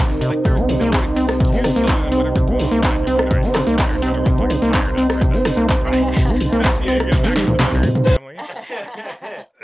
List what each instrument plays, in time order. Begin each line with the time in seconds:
Already playing: analog synth pad C3 C4 D#4 A#4
0.10 sub bass A#1, snare, closed hi-hat
0.21 acid bass C3, closed hi-hat, open hi-hat
0.33 closed hi-hat
0.45 sub bass C2, acid bass C3, analog synth pad C5, kick, closed hi-hat
0.57 acid bass C4, closed hi-hat
0.69 acid bass C3, closed hi-hat, open hi-hat
0.81 sub bass C2, acid bass A#3, closed hi-hat
0.93 acid bass C4, kick, snare, clap, closed hi-hat
1.05 closed hi-hat
1.16 sub bass C2, acid bass C4, closed hi-hat, open hi-hat
1.29 cross-stick, snare, closed hi-hat
1.40 acid bass C3, kick, closed hi-hat
1.52 sub bass G1, acid bass C4, snare, closed hi-hat
1.64 acid bass C3, cross-stick, open hi-hat
1.76 sub bass C2, acid bass A#3, closed hi-hat
1.88 acid bass C4, kick, snare, clap, closed hi-hat
2.00 sub bass C2, closed hi-hat
2.12 acid bass C4, closed hi-hat, open hi-hat
2.36 sub bass C2, acid bass C3, kick, closed hi-hat
2.48 acid bass C4, closed hi-hat
2.59 acid bass C3, closed hi-hat, open hi-hat
2.71 sub bass C2, acid bass A#3, closed hi-hat
2.83 acid bass C4, kick, snare, clap, closed hi-hat
2.95 closed hi-hat
3.07 sub bass C2, acid bass C4, closed hi-hat, open hi-hat
3.19 cross-stick, closed hi-hat
3.31 acid bass C3, kick, closed hi-hat
3.43 sub bass G1, acid bass C4, snare, closed hi-hat
3.55 acid bass C3, cross-stick, clap, closed hi-hat, open hi-hat
3.67 sub bass C2, acid bass A#3, closed hi-hat
3.78 acid bass C4, kick, snare, clap, closed hi-hat
3.90 sub bass C2, snare, closed hi-hat
4.02 acid bass C4, closed hi-hat, open hi-hat
4.14 closed hi-hat
4.26 sub bass C2, acid bass C3, kick, closed hi-hat
4.38 acid bass C4, closed hi-hat
4.50 acid bass C3, closed hi-hat, open hi-hat
4.62 sub bass C2, acid bass A#3, closed hi-hat
4.74 acid bass C4, kick, snare, clap, closed hi-hat
4.86 closed hi-hat
4.97 sub bass C2, acid bass C4, closed hi-hat, open hi-hat
5.10 cross-stick, snare, closed hi-hat
5.21 acid bass C3, kick, closed hi-hat
5.33 sub bass G1, acid bass C4, snare, closed hi-hat
5.45 acid bass C3, cross-stick, snare, closed hi-hat, open hi-hat
5.57 sub bass C2, acid bass A#3, closed hi-hat
5.69 acid bass C4, kick, snare, clap, closed hi-hat
5.81 sub bass C2, closed hi-hat
5.93 acid bass C4, closed hi-hat, open hi-hat
6.17 sub bass C2, acid bass C3, kick, closed hi-hat
6.29 acid bass C4, closed hi-hat
6.40 acid bass C3, closed hi-hat, open hi-hat
6.52 sub bass C2, acid bass A#3, closed hi-hat
6.64 acid bass C4, kick, snare, clap, closed hi-hat
6.76 closed hi-hat
6.88 sub bass C2, acid bass C4, closed hi-hat, open hi-hat
7.00 cross-stick, closed hi-hat
7.12 acid bass C3, kick, snare, closed hi-hat
7.24 sub bass G1, acid bass C4, snare, closed hi-hat
7.35 acid bass G3, snare, closed hi-hat, open hi-hat
7.47 sub bass C2, acid bass A#2, closed hi-hat, mid tom
7.59 acid bass C3, snare, clap, closed hi-hat
7.71 sub bass A#1, acid bass C2, snare, closed hi-hat
7.83 acid bass C3, closed hi-hat, mid tom, open hi-hat
7.95 closed hi-hat, mid tom
8.07 sub bass C2, acid bass C3, analog synth pad C3 C4 D#4 A#4, string section C5, kick, closed hi-hat, crash, shaker